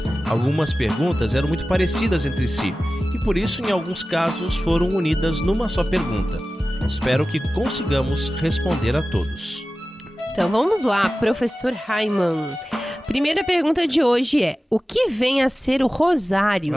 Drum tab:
HH |x-x-x-x-x---x-x-x-x---x-xxxxx---|x-x-x-x-x---o-x-x-x---x-x-x-x---|x-x-x-x-x---x-x-x-x---x-xxxxx---|x-x-x-x-x---o-x-x-x---x-xxxxx---|
CP |----x-----------x---------------|----x-----------x---------------|----x-----------x---------------|----------------x---------------|
SD |----o-----------o---------------|----o-----------o---------------|----o-----------o---------------|----------------o---------------|

HH |x-x-x-x-x---x-x-x-x---x-xxxxx---|x-x-x-x-x---o-x-----------------|x-x-x-x-x---x-x-x-x-x-x-x---x---|x-x-x-x-x---o-x-x-x-x-x-x---x---|
CP |----x-----------x---------------|----x---------------------------|----x-----------x---------------|----------------x---------------|
SD |----o-----------o---------------|----o---------------------------|----o-----------o---------------|----------------o---------------|